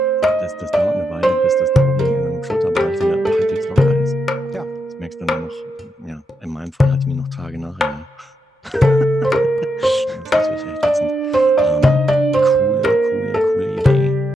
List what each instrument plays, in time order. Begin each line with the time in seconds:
Already playing: oud C4, felt piano C5
0.23 oud D#4, felt piano D#5, darbuka tek
0.73 oud D4, felt piano D5
1.23 oud C4, felt piano C5, darbuka ka
1.76 darbuka dum
1.99 oud A#3, felt piano A#4
2.50 felt piano A4
2.75 oud G3, felt piano G4, darbuka tek
3.00 oud G3, felt piano G4
3.25 oud A3, felt piano A4
3.33 oud A3
3.42 oud A3
3.49 oud A3
3.56 oud A3
3.63 oud A3
3.76 oud A#3, felt piano A#4, darbuka dum
4.28 darbuka tek
4.54 darbuka ka
5.29 darbuka tek
6.29 darbuka ka
6.80 darbuka dum
7.81 darbuka tek
8.74 felt piano A#4
8.81 oud A3, felt piano A4, darbuka dum
9.25 felt piano C5
9.32 felt piano A#4, darbuka tek
9.58 darbuka ka
9.83 felt piano C5
10.25 oud D4
10.32 oud D#4, felt piano D#5, darbuka tek
10.83 oud D4, felt piano D5
11.33 oud C4, felt piano C5, darbuka ka
11.58 oud D4, felt piano D5
11.83 oud D#4, felt piano D#5, darbuka dum
12.08 oud D4, felt piano D5
12.33 oud C4, felt piano C5
12.83 oud A#3, felt piano A#4, darbuka tek
13.34 felt piano A4
13.77 felt piano A4
13.84 oud G3, felt piano G4, darbuka dum